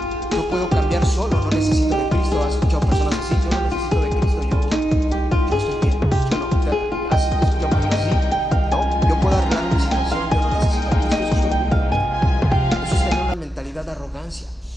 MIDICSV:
0, 0, Header, 1, 6, 480
1, 0, Start_track
1, 0, Tempo, 400000
1, 858, Time_signature, 4, 2, 24, 8
1, 16004, End_track
2, 0, Start_track
2, 0, Title_t, "Violin section"
2, 0, Program_c, 0, 48
2, 8538, Note_on_c, 0, 75, 98
2, 8989, Note_off_c, 0, 75, 0
2, 9017, Note_on_c, 0, 79, 98
2, 10409, Note_off_c, 0, 79, 0
2, 10699, Note_on_c, 0, 80, 81
2, 11150, Note_off_c, 0, 80, 0
2, 11177, Note_on_c, 0, 82, 84
2, 11854, Note_off_c, 0, 82, 0
2, 11899, Note_on_c, 0, 80, 98
2, 12126, Note_off_c, 0, 80, 0
2, 12138, Note_on_c, 0, 84, 83
2, 12366, Note_off_c, 0, 84, 0
2, 12375, Note_on_c, 0, 75, 113
2, 12828, Note_off_c, 0, 75, 0
2, 12857, Note_on_c, 0, 79, 97
2, 14249, Note_off_c, 0, 79, 0
2, 14539, Note_on_c, 0, 80, 92
2, 14989, Note_off_c, 0, 80, 0
2, 15018, Note_on_c, 0, 77, 99
2, 16004, Note_off_c, 0, 77, 0
2, 16004, End_track
3, 0, Start_track
3, 0, Title_t, "Nylon-string guitar"
3, 0, Program_c, 1, 24
3, 0, Note_on_c, 1, 65, 90
3, 351, Note_off_c, 1, 65, 0
3, 382, Note_on_c, 1, 68, 90
3, 565, Note_off_c, 1, 68, 0
3, 618, Note_on_c, 1, 65, 93
3, 803, Note_off_c, 1, 65, 0
3, 858, Note_on_c, 1, 67, 108
3, 1309, Note_off_c, 1, 67, 0
3, 1580, Note_on_c, 1, 65, 74
3, 1764, Note_off_c, 1, 65, 0
3, 1820, Note_on_c, 1, 63, 84
3, 2270, Note_off_c, 1, 63, 0
3, 2301, Note_on_c, 1, 67, 89
3, 2485, Note_off_c, 1, 67, 0
3, 2534, Note_on_c, 1, 65, 89
3, 2721, Note_off_c, 1, 65, 0
3, 2779, Note_on_c, 1, 68, 105
3, 3230, Note_off_c, 1, 68, 0
3, 3499, Note_on_c, 1, 67, 75
3, 3684, Note_off_c, 1, 67, 0
3, 3737, Note_on_c, 1, 65, 82
3, 4188, Note_off_c, 1, 65, 0
3, 4220, Note_on_c, 1, 67, 94
3, 4404, Note_off_c, 1, 67, 0
3, 4457, Note_on_c, 1, 65, 89
3, 4642, Note_off_c, 1, 65, 0
3, 4698, Note_on_c, 1, 68, 108
3, 5149, Note_off_c, 1, 68, 0
3, 5420, Note_on_c, 1, 65, 75
3, 5604, Note_off_c, 1, 65, 0
3, 5661, Note_on_c, 1, 63, 88
3, 6111, Note_off_c, 1, 63, 0
3, 6138, Note_on_c, 1, 67, 80
3, 6323, Note_off_c, 1, 67, 0
3, 6379, Note_on_c, 1, 65, 88
3, 6564, Note_off_c, 1, 65, 0
3, 6621, Note_on_c, 1, 68, 105
3, 7071, Note_off_c, 1, 68, 0
3, 7338, Note_on_c, 1, 67, 75
3, 7523, Note_off_c, 1, 67, 0
3, 7580, Note_on_c, 1, 65, 90
3, 8030, Note_off_c, 1, 65, 0
3, 8061, Note_on_c, 1, 68, 93
3, 8245, Note_off_c, 1, 68, 0
3, 8299, Note_on_c, 1, 65, 96
3, 8484, Note_off_c, 1, 65, 0
3, 8540, Note_on_c, 1, 79, 116
3, 8990, Note_off_c, 1, 79, 0
3, 9263, Note_on_c, 1, 77, 78
3, 9446, Note_off_c, 1, 77, 0
3, 9501, Note_on_c, 1, 75, 86
3, 9951, Note_off_c, 1, 75, 0
3, 9980, Note_on_c, 1, 79, 91
3, 10164, Note_off_c, 1, 79, 0
3, 10213, Note_on_c, 1, 77, 91
3, 10400, Note_off_c, 1, 77, 0
3, 10460, Note_on_c, 1, 80, 107
3, 10910, Note_off_c, 1, 80, 0
3, 11180, Note_on_c, 1, 79, 77
3, 11364, Note_off_c, 1, 79, 0
3, 11418, Note_on_c, 1, 77, 82
3, 11869, Note_off_c, 1, 77, 0
3, 11897, Note_on_c, 1, 79, 96
3, 12082, Note_off_c, 1, 79, 0
3, 12138, Note_on_c, 1, 77, 93
3, 12323, Note_off_c, 1, 77, 0
3, 12378, Note_on_c, 1, 80, 110
3, 12829, Note_off_c, 1, 80, 0
3, 13099, Note_on_c, 1, 77, 75
3, 13284, Note_off_c, 1, 77, 0
3, 13339, Note_on_c, 1, 75, 89
3, 13790, Note_off_c, 1, 75, 0
3, 13817, Note_on_c, 1, 79, 82
3, 14002, Note_off_c, 1, 79, 0
3, 14057, Note_on_c, 1, 77, 85
3, 14243, Note_off_c, 1, 77, 0
3, 14300, Note_on_c, 1, 80, 105
3, 14750, Note_off_c, 1, 80, 0
3, 15018, Note_on_c, 1, 79, 73
3, 15203, Note_off_c, 1, 79, 0
3, 15260, Note_on_c, 1, 77, 93
3, 15710, Note_off_c, 1, 77, 0
3, 15741, Note_on_c, 1, 80, 89
3, 15925, Note_off_c, 1, 80, 0
3, 16004, End_track
4, 0, Start_track
4, 0, Title_t, "String section"
4, 0, Program_c, 2, 48
4, 8538, Note_on_c, 2, 48, 83
4, 8538, Note_on_c, 2, 55, 76
4, 8539, Note_on_c, 2, 51, 76
4, 8540, Note_on_c, 2, 63, 90
4, 10439, Note_off_c, 2, 48, 0
4, 10439, Note_off_c, 2, 51, 0
4, 10439, Note_off_c, 2, 55, 0
4, 10440, Note_off_c, 2, 63, 0
4, 10459, Note_on_c, 2, 56, 77
4, 10460, Note_on_c, 2, 53, 78
4, 10460, Note_on_c, 2, 61, 84
4, 10460, Note_on_c, 2, 65, 94
4, 12359, Note_off_c, 2, 53, 0
4, 12360, Note_off_c, 2, 61, 0
4, 12360, Note_off_c, 2, 65, 0
4, 12377, Note_on_c, 2, 58, 80
4, 12378, Note_on_c, 2, 48, 87
4, 12378, Note_on_c, 2, 63, 97
4, 14278, Note_off_c, 2, 58, 0
4, 14279, Note_off_c, 2, 63, 0
4, 14298, Note_on_c, 2, 65, 93
4, 14299, Note_on_c, 2, 53, 79
4, 16004, Note_off_c, 2, 48, 0
4, 16004, Note_off_c, 2, 53, 0
4, 16004, Note_off_c, 2, 56, 0
4, 16004, Note_off_c, 2, 65, 0
4, 16004, End_track
5, 0, Start_track
5, 0, Title_t, "808-style bass"
5, 0, Program_c, 3, 38
5, 857, Note_on_c, 3, 36, 110
5, 1088, Note_off_c, 3, 36, 0
5, 1097, Note_on_c, 3, 36, 105
5, 1220, Note_off_c, 3, 36, 0
5, 1226, Note_on_c, 3, 36, 103
5, 1564, Note_off_c, 3, 36, 0
5, 1579, Note_on_c, 3, 43, 101
5, 2039, Note_off_c, 3, 43, 0
5, 2057, Note_on_c, 3, 36, 103
5, 2288, Note_off_c, 3, 36, 0
5, 2536, Note_on_c, 3, 36, 105
5, 3120, Note_off_c, 3, 36, 0
5, 3146, Note_on_c, 3, 36, 103
5, 3376, Note_off_c, 3, 36, 0
5, 3384, Note_on_c, 3, 36, 105
5, 3723, Note_off_c, 3, 36, 0
5, 3977, Note_on_c, 3, 36, 104
5, 4438, Note_off_c, 3, 36, 0
5, 4697, Note_on_c, 3, 36, 111
5, 4928, Note_off_c, 3, 36, 0
5, 4938, Note_on_c, 3, 36, 104
5, 5060, Note_off_c, 3, 36, 0
5, 5066, Note_on_c, 3, 36, 105
5, 5404, Note_off_c, 3, 36, 0
5, 5419, Note_on_c, 3, 36, 97
5, 5649, Note_off_c, 3, 36, 0
5, 5897, Note_on_c, 3, 36, 102
5, 6358, Note_off_c, 3, 36, 0
5, 6377, Note_on_c, 3, 36, 104
5, 6618, Note_on_c, 3, 43, 98
5, 6636, Note_off_c, 3, 36, 0
5, 6739, Note_off_c, 3, 43, 0
5, 6987, Note_on_c, 3, 36, 104
5, 7216, Note_off_c, 3, 36, 0
5, 7225, Note_on_c, 3, 48, 101
5, 7564, Note_off_c, 3, 48, 0
5, 7818, Note_on_c, 3, 36, 106
5, 8058, Note_off_c, 3, 36, 0
5, 8538, Note_on_c, 3, 36, 109
5, 8768, Note_off_c, 3, 36, 0
5, 8778, Note_on_c, 3, 36, 107
5, 8900, Note_off_c, 3, 36, 0
5, 8906, Note_on_c, 3, 36, 105
5, 9244, Note_off_c, 3, 36, 0
5, 9259, Note_on_c, 3, 43, 104
5, 9719, Note_off_c, 3, 43, 0
5, 9738, Note_on_c, 3, 36, 107
5, 9968, Note_off_c, 3, 36, 0
5, 10217, Note_on_c, 3, 36, 104
5, 10800, Note_off_c, 3, 36, 0
5, 10827, Note_on_c, 3, 36, 105
5, 11056, Note_off_c, 3, 36, 0
5, 11065, Note_on_c, 3, 36, 107
5, 11404, Note_off_c, 3, 36, 0
5, 11657, Note_on_c, 3, 36, 103
5, 12118, Note_off_c, 3, 36, 0
5, 12377, Note_on_c, 3, 36, 113
5, 12608, Note_off_c, 3, 36, 0
5, 12618, Note_on_c, 3, 36, 108
5, 12740, Note_off_c, 3, 36, 0
5, 12746, Note_on_c, 3, 36, 102
5, 13084, Note_off_c, 3, 36, 0
5, 13099, Note_on_c, 3, 36, 102
5, 13329, Note_off_c, 3, 36, 0
5, 13578, Note_on_c, 3, 36, 107
5, 14039, Note_off_c, 3, 36, 0
5, 14058, Note_on_c, 3, 36, 110
5, 14298, Note_on_c, 3, 43, 99
5, 14316, Note_off_c, 3, 36, 0
5, 14418, Note_off_c, 3, 43, 0
5, 14667, Note_on_c, 3, 36, 105
5, 14896, Note_off_c, 3, 36, 0
5, 14905, Note_on_c, 3, 48, 104
5, 15244, Note_off_c, 3, 48, 0
5, 15497, Note_on_c, 3, 36, 108
5, 15996, Note_off_c, 3, 36, 0
5, 16004, End_track
6, 0, Start_track
6, 0, Title_t, "Drums"
6, 24, Note_on_c, 9, 42, 59
6, 137, Note_off_c, 9, 42, 0
6, 137, Note_on_c, 9, 42, 81
6, 257, Note_off_c, 9, 42, 0
6, 264, Note_on_c, 9, 42, 61
6, 377, Note_off_c, 9, 42, 0
6, 377, Note_on_c, 9, 38, 98
6, 377, Note_on_c, 9, 42, 88
6, 497, Note_off_c, 9, 38, 0
6, 497, Note_off_c, 9, 42, 0
6, 617, Note_on_c, 9, 42, 38
6, 737, Note_off_c, 9, 42, 0
6, 745, Note_on_c, 9, 42, 65
6, 857, Note_off_c, 9, 42, 0
6, 857, Note_on_c, 9, 36, 114
6, 857, Note_on_c, 9, 42, 81
6, 977, Note_off_c, 9, 36, 0
6, 977, Note_off_c, 9, 42, 0
6, 984, Note_on_c, 9, 42, 61
6, 1097, Note_off_c, 9, 42, 0
6, 1097, Note_on_c, 9, 42, 69
6, 1217, Note_off_c, 9, 42, 0
6, 1224, Note_on_c, 9, 42, 87
6, 1226, Note_on_c, 9, 36, 100
6, 1337, Note_off_c, 9, 42, 0
6, 1337, Note_on_c, 9, 42, 49
6, 1346, Note_off_c, 9, 36, 0
6, 1457, Note_off_c, 9, 42, 0
6, 1464, Note_on_c, 9, 42, 80
6, 1577, Note_off_c, 9, 42, 0
6, 1577, Note_on_c, 9, 42, 82
6, 1579, Note_on_c, 9, 36, 92
6, 1697, Note_off_c, 9, 42, 0
6, 1699, Note_off_c, 9, 36, 0
6, 1704, Note_on_c, 9, 42, 64
6, 1818, Note_off_c, 9, 42, 0
6, 1818, Note_on_c, 9, 38, 118
6, 1818, Note_on_c, 9, 42, 82
6, 1938, Note_off_c, 9, 38, 0
6, 1938, Note_off_c, 9, 42, 0
6, 1944, Note_on_c, 9, 42, 58
6, 2057, Note_off_c, 9, 42, 0
6, 2057, Note_on_c, 9, 36, 92
6, 2057, Note_on_c, 9, 42, 86
6, 2177, Note_off_c, 9, 36, 0
6, 2177, Note_off_c, 9, 42, 0
6, 2185, Note_on_c, 9, 42, 59
6, 2297, Note_off_c, 9, 42, 0
6, 2297, Note_on_c, 9, 42, 86
6, 2417, Note_off_c, 9, 42, 0
6, 2536, Note_on_c, 9, 36, 88
6, 2537, Note_on_c, 9, 42, 61
6, 2656, Note_off_c, 9, 36, 0
6, 2657, Note_off_c, 9, 42, 0
6, 2777, Note_on_c, 9, 42, 81
6, 2897, Note_off_c, 9, 42, 0
6, 2904, Note_on_c, 9, 42, 60
6, 3017, Note_off_c, 9, 42, 0
6, 3017, Note_on_c, 9, 42, 70
6, 3137, Note_off_c, 9, 42, 0
6, 3144, Note_on_c, 9, 42, 85
6, 3146, Note_on_c, 9, 36, 101
6, 3258, Note_off_c, 9, 42, 0
6, 3258, Note_on_c, 9, 42, 49
6, 3266, Note_off_c, 9, 36, 0
6, 3378, Note_off_c, 9, 42, 0
6, 3385, Note_on_c, 9, 36, 89
6, 3385, Note_on_c, 9, 42, 83
6, 3497, Note_on_c, 9, 46, 81
6, 3498, Note_off_c, 9, 36, 0
6, 3498, Note_on_c, 9, 36, 95
6, 3505, Note_off_c, 9, 42, 0
6, 3617, Note_off_c, 9, 46, 0
6, 3618, Note_off_c, 9, 36, 0
6, 3625, Note_on_c, 9, 42, 67
6, 3738, Note_off_c, 9, 42, 0
6, 3738, Note_on_c, 9, 38, 121
6, 3738, Note_on_c, 9, 42, 83
6, 3858, Note_off_c, 9, 38, 0
6, 3858, Note_off_c, 9, 42, 0
6, 3864, Note_on_c, 9, 42, 57
6, 3977, Note_off_c, 9, 42, 0
6, 3977, Note_on_c, 9, 36, 93
6, 3977, Note_on_c, 9, 42, 82
6, 4097, Note_off_c, 9, 36, 0
6, 4097, Note_off_c, 9, 42, 0
6, 4105, Note_on_c, 9, 42, 59
6, 4216, Note_on_c, 9, 38, 102
6, 4217, Note_off_c, 9, 42, 0
6, 4217, Note_on_c, 9, 42, 84
6, 4336, Note_off_c, 9, 38, 0
6, 4337, Note_off_c, 9, 42, 0
6, 4457, Note_on_c, 9, 42, 60
6, 4577, Note_off_c, 9, 42, 0
6, 4696, Note_on_c, 9, 42, 81
6, 4697, Note_on_c, 9, 36, 115
6, 4816, Note_off_c, 9, 42, 0
6, 4817, Note_off_c, 9, 36, 0
6, 4824, Note_on_c, 9, 42, 60
6, 4937, Note_off_c, 9, 42, 0
6, 4937, Note_on_c, 9, 42, 71
6, 5057, Note_off_c, 9, 42, 0
6, 5064, Note_on_c, 9, 42, 84
6, 5066, Note_on_c, 9, 36, 101
6, 5177, Note_off_c, 9, 42, 0
6, 5177, Note_on_c, 9, 42, 48
6, 5186, Note_off_c, 9, 36, 0
6, 5297, Note_off_c, 9, 42, 0
6, 5305, Note_on_c, 9, 42, 81
6, 5417, Note_off_c, 9, 42, 0
6, 5417, Note_on_c, 9, 42, 83
6, 5419, Note_on_c, 9, 36, 93
6, 5537, Note_off_c, 9, 42, 0
6, 5539, Note_off_c, 9, 36, 0
6, 5545, Note_on_c, 9, 42, 64
6, 5657, Note_off_c, 9, 42, 0
6, 5657, Note_on_c, 9, 42, 83
6, 5658, Note_on_c, 9, 38, 117
6, 5777, Note_off_c, 9, 42, 0
6, 5778, Note_off_c, 9, 38, 0
6, 5784, Note_on_c, 9, 42, 59
6, 5897, Note_off_c, 9, 42, 0
6, 5897, Note_on_c, 9, 36, 93
6, 5897, Note_on_c, 9, 42, 85
6, 6017, Note_off_c, 9, 36, 0
6, 6017, Note_off_c, 9, 42, 0
6, 6025, Note_on_c, 9, 42, 61
6, 6138, Note_off_c, 9, 42, 0
6, 6138, Note_on_c, 9, 42, 82
6, 6258, Note_off_c, 9, 42, 0
6, 6377, Note_on_c, 9, 36, 88
6, 6377, Note_on_c, 9, 42, 61
6, 6497, Note_off_c, 9, 36, 0
6, 6497, Note_off_c, 9, 42, 0
6, 6618, Note_on_c, 9, 42, 83
6, 6738, Note_off_c, 9, 42, 0
6, 6745, Note_on_c, 9, 42, 60
6, 6858, Note_off_c, 9, 42, 0
6, 6858, Note_on_c, 9, 42, 71
6, 6978, Note_off_c, 9, 42, 0
6, 6985, Note_on_c, 9, 42, 84
6, 6987, Note_on_c, 9, 36, 102
6, 7099, Note_off_c, 9, 42, 0
6, 7099, Note_on_c, 9, 42, 79
6, 7107, Note_off_c, 9, 36, 0
6, 7219, Note_off_c, 9, 42, 0
6, 7225, Note_on_c, 9, 36, 90
6, 7338, Note_on_c, 9, 46, 82
6, 7339, Note_off_c, 9, 36, 0
6, 7339, Note_on_c, 9, 36, 95
6, 7458, Note_off_c, 9, 46, 0
6, 7459, Note_off_c, 9, 36, 0
6, 7465, Note_on_c, 9, 42, 66
6, 7578, Note_off_c, 9, 42, 0
6, 7578, Note_on_c, 9, 38, 120
6, 7578, Note_on_c, 9, 42, 82
6, 7698, Note_off_c, 9, 38, 0
6, 7698, Note_off_c, 9, 42, 0
6, 7705, Note_on_c, 9, 42, 58
6, 7818, Note_off_c, 9, 42, 0
6, 7818, Note_on_c, 9, 36, 93
6, 7818, Note_on_c, 9, 42, 87
6, 7938, Note_off_c, 9, 36, 0
6, 7938, Note_off_c, 9, 42, 0
6, 7945, Note_on_c, 9, 42, 59
6, 8065, Note_off_c, 9, 42, 0
6, 8538, Note_on_c, 9, 36, 111
6, 8538, Note_on_c, 9, 42, 84
6, 8658, Note_off_c, 9, 36, 0
6, 8658, Note_off_c, 9, 42, 0
6, 8665, Note_on_c, 9, 42, 59
6, 8778, Note_off_c, 9, 42, 0
6, 8778, Note_on_c, 9, 42, 71
6, 8898, Note_off_c, 9, 42, 0
6, 8905, Note_on_c, 9, 42, 83
6, 8906, Note_on_c, 9, 36, 105
6, 9018, Note_off_c, 9, 42, 0
6, 9018, Note_on_c, 9, 42, 49
6, 9026, Note_off_c, 9, 36, 0
6, 9138, Note_off_c, 9, 42, 0
6, 9145, Note_on_c, 9, 42, 84
6, 9258, Note_off_c, 9, 42, 0
6, 9258, Note_on_c, 9, 42, 88
6, 9259, Note_on_c, 9, 36, 93
6, 9378, Note_off_c, 9, 42, 0
6, 9379, Note_off_c, 9, 36, 0
6, 9384, Note_on_c, 9, 42, 67
6, 9497, Note_off_c, 9, 42, 0
6, 9497, Note_on_c, 9, 42, 84
6, 9498, Note_on_c, 9, 38, 120
6, 9617, Note_off_c, 9, 42, 0
6, 9618, Note_off_c, 9, 38, 0
6, 9625, Note_on_c, 9, 42, 61
6, 9738, Note_off_c, 9, 42, 0
6, 9738, Note_on_c, 9, 36, 98
6, 9738, Note_on_c, 9, 42, 85
6, 9858, Note_off_c, 9, 36, 0
6, 9858, Note_off_c, 9, 42, 0
6, 9866, Note_on_c, 9, 42, 60
6, 9979, Note_off_c, 9, 42, 0
6, 9979, Note_on_c, 9, 42, 85
6, 10099, Note_off_c, 9, 42, 0
6, 10217, Note_on_c, 9, 36, 89
6, 10218, Note_on_c, 9, 42, 62
6, 10337, Note_off_c, 9, 36, 0
6, 10338, Note_off_c, 9, 42, 0
6, 10458, Note_on_c, 9, 42, 87
6, 10578, Note_off_c, 9, 42, 0
6, 10586, Note_on_c, 9, 42, 62
6, 10698, Note_off_c, 9, 42, 0
6, 10698, Note_on_c, 9, 42, 73
6, 10818, Note_off_c, 9, 42, 0
6, 10825, Note_on_c, 9, 42, 87
6, 10826, Note_on_c, 9, 36, 103
6, 10938, Note_off_c, 9, 42, 0
6, 10938, Note_on_c, 9, 42, 50
6, 10946, Note_off_c, 9, 36, 0
6, 11058, Note_off_c, 9, 42, 0
6, 11064, Note_on_c, 9, 42, 82
6, 11065, Note_on_c, 9, 36, 91
6, 11177, Note_on_c, 9, 46, 89
6, 11179, Note_off_c, 9, 36, 0
6, 11179, Note_on_c, 9, 36, 93
6, 11184, Note_off_c, 9, 42, 0
6, 11297, Note_off_c, 9, 46, 0
6, 11299, Note_off_c, 9, 36, 0
6, 11304, Note_on_c, 9, 42, 67
6, 11417, Note_off_c, 9, 42, 0
6, 11417, Note_on_c, 9, 38, 127
6, 11417, Note_on_c, 9, 42, 82
6, 11537, Note_off_c, 9, 38, 0
6, 11537, Note_off_c, 9, 42, 0
6, 11544, Note_on_c, 9, 42, 59
6, 11657, Note_off_c, 9, 42, 0
6, 11657, Note_on_c, 9, 36, 99
6, 11657, Note_on_c, 9, 42, 85
6, 11777, Note_off_c, 9, 36, 0
6, 11777, Note_off_c, 9, 42, 0
6, 11785, Note_on_c, 9, 42, 62
6, 11896, Note_on_c, 9, 38, 99
6, 11897, Note_off_c, 9, 42, 0
6, 11897, Note_on_c, 9, 42, 87
6, 12016, Note_off_c, 9, 38, 0
6, 12017, Note_off_c, 9, 42, 0
6, 12137, Note_on_c, 9, 42, 59
6, 12257, Note_off_c, 9, 42, 0
6, 12377, Note_on_c, 9, 36, 112
6, 12377, Note_on_c, 9, 42, 85
6, 12497, Note_off_c, 9, 36, 0
6, 12497, Note_off_c, 9, 42, 0
6, 12505, Note_on_c, 9, 42, 62
6, 12618, Note_off_c, 9, 42, 0
6, 12618, Note_on_c, 9, 42, 74
6, 12738, Note_off_c, 9, 42, 0
6, 12745, Note_on_c, 9, 42, 84
6, 12746, Note_on_c, 9, 36, 108
6, 12858, Note_off_c, 9, 42, 0
6, 12858, Note_on_c, 9, 42, 51
6, 12866, Note_off_c, 9, 36, 0
6, 12978, Note_off_c, 9, 42, 0
6, 12985, Note_on_c, 9, 42, 87
6, 13098, Note_off_c, 9, 42, 0
6, 13098, Note_on_c, 9, 42, 87
6, 13099, Note_on_c, 9, 36, 96
6, 13218, Note_off_c, 9, 42, 0
6, 13219, Note_off_c, 9, 36, 0
6, 13225, Note_on_c, 9, 42, 69
6, 13338, Note_off_c, 9, 42, 0
6, 13338, Note_on_c, 9, 38, 125
6, 13338, Note_on_c, 9, 42, 82
6, 13458, Note_off_c, 9, 38, 0
6, 13458, Note_off_c, 9, 42, 0
6, 13465, Note_on_c, 9, 42, 60
6, 13578, Note_on_c, 9, 36, 99
6, 13579, Note_off_c, 9, 42, 0
6, 13579, Note_on_c, 9, 42, 88
6, 13698, Note_off_c, 9, 36, 0
6, 13699, Note_off_c, 9, 42, 0
6, 13706, Note_on_c, 9, 42, 60
6, 13818, Note_off_c, 9, 42, 0
6, 13818, Note_on_c, 9, 42, 90
6, 13938, Note_off_c, 9, 42, 0
6, 14058, Note_on_c, 9, 36, 93
6, 14059, Note_on_c, 9, 42, 63
6, 14178, Note_off_c, 9, 36, 0
6, 14179, Note_off_c, 9, 42, 0
6, 14667, Note_on_c, 9, 36, 104
6, 14787, Note_off_c, 9, 36, 0
6, 14905, Note_on_c, 9, 36, 89
6, 15019, Note_off_c, 9, 36, 0
6, 15019, Note_on_c, 9, 36, 95
6, 15139, Note_off_c, 9, 36, 0
6, 15258, Note_on_c, 9, 38, 123
6, 15378, Note_off_c, 9, 38, 0
6, 15498, Note_on_c, 9, 36, 92
6, 15618, Note_off_c, 9, 36, 0
6, 15737, Note_on_c, 9, 38, 101
6, 15857, Note_off_c, 9, 38, 0
6, 16004, End_track
0, 0, End_of_file